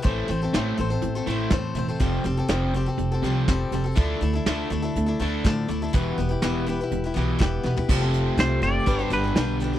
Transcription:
<<
  \new Staff \with { instrumentName = "Clean electric guitar" } { \time 4/4 \key f \lydian \tempo 4 = 122 r1 | r1 | r1 | r1 |
r4 c''8 d''4 b'4 r8 | }
  \new Staff \with { instrumentName = "Steel-string acoustic guitar" } { \time 4/4 \key f \lydian <a, e a c' a' c''>8 <a c' a' c''>16 <a c' a' c''>16 <a, e a c' a' c''>8 <a c' a' c''>16 <a c' a' c''>8 <a c' a' c''>16 <a c' a' c''>8 <a, e a c' a' c''>8 <a c' a' c''>16 <a c' a' c''>16 | <f g c' g' a'>8 <g c' g' a'>16 <c' g' a'>16 <f g c' g' a'>8 <g c' g' a'>16 <c' g' a'>8 <c' g' a'>16 <g c' g' a'>8 <f g c' g' a'>8 <g c' g' a'>16 <c' g' a'>16 | <d f a d' e' a'>8 <a d' e' a'>16 <a d' e' a'>16 <d f a d' e' a'>8 <a d' e' a'>16 <a d' e' a'>8 <a d' e' a'>16 <a d' e' a'>8 <d f a d' e' a'>8 <a d' e' a'>16 <a d' e' a'>16 | <e b e' g' b'>8 <b e' g' b'>16 <e' g' b'>16 <e b e' g' b'>8 <b e' g' b'>16 <e' g' b'>8 <e' g' b'>16 <b e' g' b'>8 <e b e' g' b'>8 <b e' g' b'>16 <e' g' b'>16 |
<f g c' g' a'>16 <c' g' a'>8. <f g c' g' a'>8 <g c' g' a'>8 <g d' g' b'>16 <d' g' b'>16 <g d' g' b'>16 <d' g' b'>16 <g d' g' b'>8 <g d' g' b'>16 <g' b'>16 | }
  \new Staff \with { instrumentName = "Overdriven electric guitar" } { \clef bass \time 4/4 \key f \lydian <a, e a>8 <a, e>8 <a, e a>8 <a, e>8 <a, e>8 <a, e a>8 <a, e>8 <a, e>8 | <f, c f>8 <f, c>8 <f, c f>8 <f, c>8 <f, c>8 <f, c f>8 <f, c>8 <f, c>8 | <d a d'>8 <d a>8 <d a d'>8 <d a>8 <d a>8 <d a d'>8 <d a>8 <d a>8 | <e, b, e>8 <e, b,>8 <e, b, e>8 <e, b,>8 <e, b,>8 <e, b, e>8 <e, b,>8 <e, b,>8 |
<f, c f a c' f'>2 <g, d g b d' g'>2 | }
  \new Staff \with { instrumentName = "Upright bass" } { \clef bass \time 4/4 \key f \lydian a,,8 a,,8 a,,8 a,,8 a,,8 a,,8 e,8 e,,8 | f,,8 f,,8 f,,4 f,,8 c,8 f,,8 f,,8 | d,8 d,8 d,8 d,8 d,8 d,8 a,8 d,8 | e,,8 e,,8 e,,4 e,,8 b,,8 e,,8 e,,8 |
f,,4 c,8 fis,,8 g,,8 g,,8 b,,4 | }
  \new DrumStaff \with { instrumentName = "Drums" } \drummode { \time 4/4 <hh bd>8 hh8 <hh sn>8 hh8 hh8 hh8 <hh bd sn>8 hh8 | <hh bd>8 hh8 <hh sn>8 hh8 hh8 hh8 <hh bd sn>8 hh8 | <hh bd>8 hh8 <hh sn>8 hh8 hh8 hh8 <hh bd sn>8 hh8 | <hh bd>8 hh8 <hh sn>8 hh8 hh8 hh8 <hh bd sn>8 sn16 tomfh16 |
<cymc bd>8 hh8 <hh sn>8 hh8 <hh bd>8 hh8 <hh sn>8 hh8 | }
>>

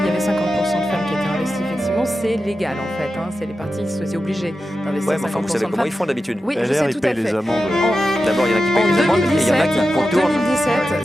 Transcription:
<<
  \new Staff \with { instrumentName = "Cello" } { \time 4/4 \key c \minor \tempo 4 = 66 ees'4 d'8 c'8 bes8 aes8 c'8 aes8 | g2.~ g8 r8 | ees'16 f'16 g'16 ees'16 f'4 ees'4 d'4 | }
  \new Staff \with { instrumentName = "Harp" } { \time 4/4 \key c \minor << { ees''8 f''4 ees''8 d''4 c''4 | c''4 b'2. | r1 | } \\ { <g' c''>2. <f' aes'>4 | g'4 <d' g'>2.~ | <d' g'>1 | } >> }
  \new Staff \with { instrumentName = "Harp" } { \clef bass \time 4/4 \key c \minor <c, g>4 <ees g c'>4 f,4 <f aes c'>4 | <g, d g>1 | c,16 g16 ees'16 f'16 ees'16 g16 ees16 g,16 ees16 g16 ees'16 f'16 ees'16 g16 ees16 g,16 | }
>>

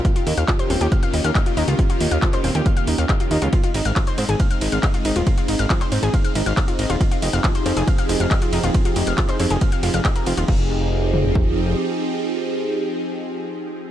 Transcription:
<<
  \new Staff \with { instrumentName = "Synth arpeggio sound" } { \time 4/4 \key f \minor \tempo 4 = 138 f'16 f'16 ees'16 f''16 f16 c''16 c'16 g'16 f''16 f''16 ees'16 f''16 f''16 f'16 ees'16 f'16 | f'16 f'16 ees'16 f''16 f16 c''16 c'16 g'16 f''16 f''16 ees'16 f''16 f''16 f'16 ees'16 f'16 | f'16 f'16 ees'16 f''16 f16 c''16 c'16 aes'16 f''16 f''16 ees'16 f''16 f''16 f'16 ees'16 f'16 | f'16 f'16 ees'16 f''16 f16 c''16 c'16 aes'16 f''16 f''16 ees'16 f''16 f''16 f'16 ees'16 f'16 |
f'16 f'16 ees'16 f''16 f16 c''16 c'16 aes'16 f''16 f''16 ees'16 f''16 f''16 f'16 ees'16 f'16 | f'16 f'16 ees'16 f''16 f16 c''16 c'16 aes'16 f''16 f''16 f'16 f''16 g'16 bes'16 f'16 f'16 | f'8 r2. r8 | r1 | }
  \new Staff \with { instrumentName = "Supersaw synth" } { \time 4/4 \key f \minor <ees bes des' f' g'>1~ | <ees bes des' f' g'>1 | <aes c' ees'>1~ | <aes c' ees'>1 |
<f g' aes'>1~ | <f g' aes'>1 | <f c' ees' g' aes'>1~ | <f c' ees' g' aes'>1 | }
  \new Staff \with { instrumentName = "Analog synth bass" } { \clef bass \time 4/4 \key f \minor r8 ees,16 ees,16 r8 ees,,16 ees,16 r8 ees,16 ees,16 r8 ees,16 des,16 | r8 ees,16 ees,16 r8 ees,,16 ees,16 r8 ees,16 ees,16 r8 ees,16 des,16 | r8 aes,,16 aes,,16 r8 aes,16 aes,,16 r8 aes,,16 aes,,16 r8 aes,,16 ees,,16 | r8 aes,,16 aes,,16 r8 aes,16 aes,,16 r8 aes,,16 aes,,16 r8 aes,,16 ees,,16 |
r8 f,,16 f,,16 r8 f,16 f,,16 r8 f,,16 f,,16 r8 f,,16 ees,,16 | r8 f,,16 f,,16 r8 f,16 f,,16 r8 f,,16 f,,16 r8 f,,16 ees,,16 | f,,2. r4 | r1 | }
  \new DrumStaff \with { instrumentName = "Drums" } \drummode { \time 4/4 <hh bd>16 hh16 hho16 hh16 <hc hh bd>16 hh16 hho16 hh16 <hh bd>16 hh16 hho16 hh16 <hc hh bd>16 hh16 hho16 hh16 | <hh bd>16 hh16 hho16 hh16 <hc hh bd>16 <hc hh>16 hho16 hh16 <hh bd>16 hh16 hho16 hh16 <hc hh bd>16 hh16 hho16 hh16 | <hh bd cymr>16 hh16 <hho cymr>16 hh16 <hc hh bd cymr>16 hh16 <hho cymr>16 hh16 <hh bd cymr>16 hh16 <hho cymr>16 hh16 <hc hh bd cymr>16 hh16 <hho cymr>16 hh16 | <hh bd cymr>16 hh16 <hho cymr>16 hh16 <hc hh bd cymr>16 <hc hh>16 <hho cymr>16 hh16 <hh bd cymr>16 hh16 <hho cymr>16 hh16 <hc hh bd cymr>16 hh16 <hho cymr>16 hh16 |
<hh bd cymr>16 hh16 <hho cymr>16 hh16 <hc hh bd cymr>16 hh16 <hho cymr>16 hh16 <hh bd cymr>16 hh16 <hho cymr>16 hh16 <hc hh bd cymr>16 hh16 <hho cymr>16 hh16 | <hh bd cymr>16 hh16 <hho cymr>16 hh16 <hc hh bd cymr>16 <hc hh>16 <hho cymr>16 hh16 <hh bd cymr>16 hh16 <hho cymr>16 hh16 <hc hh bd cymr>16 hh16 <hho cymr>16 hh16 | <cymc bd>4 r8 toml16 tomfh16 bd4 r4 | r4 r4 r4 r4 | }
>>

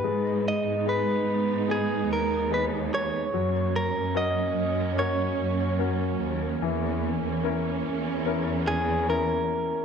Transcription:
<<
  \new Staff \with { instrumentName = "Clean electric guitar" } { \time 4/4 \key gis \minor \tempo 4 = 73 b'8 dis''8 b'4 gis'8 ais'8 b'8 cis''8~ | cis''8 ais'8 dis''4 cis''4. r8 | r2 r8 gis'8 ais'4 | }
  \new Staff \with { instrumentName = "Grand piano" } { \time 4/4 \key gis \minor gis4 <dis' gis' b'>4 <b dis' gis'>4 <dis' gis' b'>4 | fis4 <cis' fis' ais'>4 <cis' fis' ais'>4 <cis' fis' ais'>4 | e4 <cis' e' ais'>4 <cis' e' ais'>4 <cis' e' ais'>4 | }
  \new Staff \with { instrumentName = "String section" } { \time 4/4 \key gis \minor << { <gis dis'>1 | <fis cis'>1 | <e cis'>1 | } \\ { b1 | ais1~ | ais1 | } >> }
  \new Staff \with { instrumentName = "Cello section" } { \clef bass \time 4/4 \key gis \minor gis,8. gis,8. gis,4 dis,4. | fis,8. fis,8. fis,4 fis,4 dis,8 | e,8. e,8. e,2~ e,8 | }
>>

